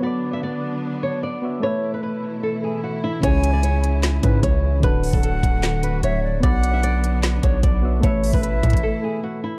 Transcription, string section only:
0, 0, Header, 1, 2, 480
1, 0, Start_track
1, 0, Tempo, 400000
1, 41, Time_signature, 4, 2, 24, 8
1, 11497, End_track
2, 0, Start_track
2, 0, Title_t, "String section"
2, 0, Program_c, 0, 48
2, 0, Note_on_c, 0, 54, 70
2, 40, Note_on_c, 0, 62, 87
2, 41, Note_on_c, 0, 50, 78
2, 41, Note_on_c, 0, 59, 73
2, 1922, Note_off_c, 0, 54, 0
2, 1941, Note_off_c, 0, 50, 0
2, 1941, Note_off_c, 0, 59, 0
2, 1941, Note_off_c, 0, 62, 0
2, 1960, Note_on_c, 0, 47, 79
2, 1960, Note_on_c, 0, 52, 74
2, 1960, Note_on_c, 0, 57, 69
2, 1960, Note_on_c, 0, 64, 89
2, 3861, Note_off_c, 0, 47, 0
2, 3861, Note_off_c, 0, 57, 0
2, 3879, Note_on_c, 0, 56, 69
2, 3880, Note_on_c, 0, 49, 81
2, 5762, Note_off_c, 0, 52, 0
2, 5762, Note_off_c, 0, 64, 0
2, 5781, Note_off_c, 0, 49, 0
2, 5781, Note_off_c, 0, 56, 0
2, 5800, Note_on_c, 0, 50, 77
2, 5800, Note_on_c, 0, 54, 70
2, 5800, Note_on_c, 0, 57, 72
2, 5800, Note_on_c, 0, 66, 87
2, 7701, Note_off_c, 0, 50, 0
2, 7701, Note_off_c, 0, 57, 0
2, 7701, Note_off_c, 0, 66, 0
2, 7719, Note_on_c, 0, 50, 78
2, 7719, Note_on_c, 0, 59, 74
2, 7719, Note_on_c, 0, 62, 87
2, 9602, Note_off_c, 0, 54, 0
2, 9620, Note_off_c, 0, 62, 0
2, 9621, Note_off_c, 0, 50, 0
2, 9621, Note_off_c, 0, 59, 0
2, 9641, Note_on_c, 0, 47, 76
2, 9641, Note_on_c, 0, 52, 73
2, 9641, Note_on_c, 0, 57, 73
2, 9641, Note_on_c, 0, 64, 86
2, 11497, Note_off_c, 0, 47, 0
2, 11497, Note_off_c, 0, 52, 0
2, 11497, Note_off_c, 0, 57, 0
2, 11497, Note_off_c, 0, 64, 0
2, 11497, End_track
0, 0, End_of_file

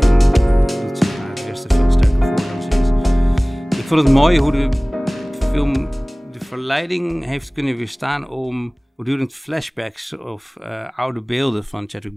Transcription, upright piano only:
0, 0, Header, 1, 2, 480
1, 0, Start_track
1, 0, Key_signature, -4, "minor"
1, 0, Tempo, 674157
1, 1208, Time_signature, 4, 2, 24, 8
1, 7311, End_track
2, 0, Start_track
2, 0, Title_t, "Upright piano"
2, 0, Program_c, 0, 0
2, 13, Note_on_c, 0, 49, 91
2, 14, Note_on_c, 0, 54, 81
2, 15, Note_on_c, 0, 58, 83
2, 16, Note_on_c, 0, 65, 96
2, 225, Note_off_c, 0, 49, 0
2, 225, Note_off_c, 0, 54, 0
2, 226, Note_off_c, 0, 58, 0
2, 228, Note_off_c, 0, 65, 0
2, 235, Note_on_c, 0, 49, 83
2, 236, Note_on_c, 0, 54, 85
2, 237, Note_on_c, 0, 58, 84
2, 239, Note_on_c, 0, 65, 99
2, 1131, Note_off_c, 0, 49, 0
2, 1131, Note_off_c, 0, 54, 0
2, 1132, Note_off_c, 0, 58, 0
2, 1133, Note_off_c, 0, 65, 0
2, 1210, Note_on_c, 0, 48, 94
2, 1211, Note_on_c, 0, 53, 86
2, 1213, Note_on_c, 0, 56, 78
2, 1213, Note_on_c, 0, 65, 91
2, 1548, Note_off_c, 0, 48, 0
2, 1548, Note_off_c, 0, 53, 0
2, 1549, Note_off_c, 0, 56, 0
2, 1549, Note_off_c, 0, 65, 0
2, 1573, Note_on_c, 0, 48, 87
2, 1574, Note_on_c, 0, 53, 84
2, 1575, Note_on_c, 0, 56, 79
2, 1576, Note_on_c, 0, 65, 98
2, 1899, Note_off_c, 0, 48, 0
2, 1899, Note_off_c, 0, 53, 0
2, 1900, Note_off_c, 0, 56, 0
2, 1900, Note_off_c, 0, 65, 0
2, 1929, Note_on_c, 0, 48, 91
2, 1931, Note_on_c, 0, 53, 84
2, 1932, Note_on_c, 0, 56, 79
2, 1933, Note_on_c, 0, 65, 90
2, 2151, Note_off_c, 0, 48, 0
2, 2152, Note_off_c, 0, 53, 0
2, 2152, Note_off_c, 0, 56, 0
2, 2153, Note_off_c, 0, 65, 0
2, 2163, Note_on_c, 0, 48, 89
2, 2164, Note_on_c, 0, 53, 80
2, 2166, Note_on_c, 0, 56, 76
2, 2167, Note_on_c, 0, 65, 97
2, 2870, Note_off_c, 0, 48, 0
2, 2881, Note_on_c, 0, 48, 95
2, 2882, Note_on_c, 0, 55, 81
2, 2884, Note_on_c, 0, 58, 78
2, 2885, Note_on_c, 0, 63, 98
2, 2886, Note_off_c, 0, 53, 0
2, 2887, Note_off_c, 0, 56, 0
2, 2887, Note_off_c, 0, 65, 0
2, 3107, Note_off_c, 0, 48, 0
2, 3107, Note_off_c, 0, 55, 0
2, 3108, Note_off_c, 0, 58, 0
2, 3109, Note_off_c, 0, 63, 0
2, 3138, Note_on_c, 0, 48, 85
2, 3138, Note_on_c, 0, 55, 80
2, 3140, Note_on_c, 0, 58, 74
2, 3141, Note_on_c, 0, 63, 96
2, 3472, Note_off_c, 0, 48, 0
2, 3472, Note_off_c, 0, 55, 0
2, 3473, Note_off_c, 0, 58, 0
2, 3473, Note_off_c, 0, 63, 0
2, 3504, Note_on_c, 0, 48, 88
2, 3505, Note_on_c, 0, 55, 79
2, 3507, Note_on_c, 0, 58, 78
2, 3508, Note_on_c, 0, 63, 98
2, 3824, Note_off_c, 0, 48, 0
2, 3825, Note_off_c, 0, 55, 0
2, 3826, Note_off_c, 0, 58, 0
2, 3826, Note_off_c, 0, 63, 0
2, 3849, Note_on_c, 0, 48, 92
2, 3851, Note_on_c, 0, 55, 86
2, 3852, Note_on_c, 0, 58, 81
2, 3852, Note_on_c, 0, 63, 104
2, 4071, Note_off_c, 0, 48, 0
2, 4071, Note_off_c, 0, 55, 0
2, 4072, Note_off_c, 0, 58, 0
2, 4072, Note_off_c, 0, 63, 0
2, 4089, Note_on_c, 0, 48, 84
2, 4090, Note_on_c, 0, 55, 85
2, 4092, Note_on_c, 0, 58, 91
2, 4094, Note_on_c, 0, 63, 99
2, 4978, Note_off_c, 0, 48, 0
2, 4979, Note_off_c, 0, 55, 0
2, 4980, Note_off_c, 0, 58, 0
2, 4980, Note_off_c, 0, 63, 0
2, 5042, Note_on_c, 0, 48, 85
2, 5043, Note_on_c, 0, 53, 84
2, 5046, Note_on_c, 0, 56, 76
2, 5046, Note_on_c, 0, 65, 102
2, 5384, Note_off_c, 0, 48, 0
2, 5384, Note_off_c, 0, 53, 0
2, 5386, Note_off_c, 0, 56, 0
2, 5386, Note_off_c, 0, 65, 0
2, 5419, Note_on_c, 0, 48, 92
2, 5420, Note_on_c, 0, 53, 80
2, 5421, Note_on_c, 0, 56, 86
2, 5422, Note_on_c, 0, 65, 104
2, 5741, Note_off_c, 0, 48, 0
2, 5742, Note_off_c, 0, 53, 0
2, 5743, Note_off_c, 0, 56, 0
2, 5743, Note_off_c, 0, 65, 0
2, 5762, Note_on_c, 0, 48, 91
2, 5764, Note_on_c, 0, 53, 83
2, 5764, Note_on_c, 0, 56, 75
2, 5766, Note_on_c, 0, 65, 98
2, 5987, Note_off_c, 0, 48, 0
2, 5988, Note_off_c, 0, 53, 0
2, 5988, Note_off_c, 0, 56, 0
2, 5989, Note_off_c, 0, 65, 0
2, 6001, Note_on_c, 0, 48, 89
2, 6002, Note_on_c, 0, 53, 84
2, 6003, Note_on_c, 0, 56, 81
2, 6004, Note_on_c, 0, 65, 101
2, 6894, Note_off_c, 0, 48, 0
2, 6895, Note_off_c, 0, 53, 0
2, 6895, Note_off_c, 0, 56, 0
2, 6896, Note_off_c, 0, 65, 0
2, 7311, End_track
0, 0, End_of_file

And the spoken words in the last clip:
En doet zich naar het westen veel sterker voor dan ze is. Ik vond het mooi hoe de film de verleiding heeft kunnen weerstaan om voortdurend flashbacks of uh, oude beelden van Chadwick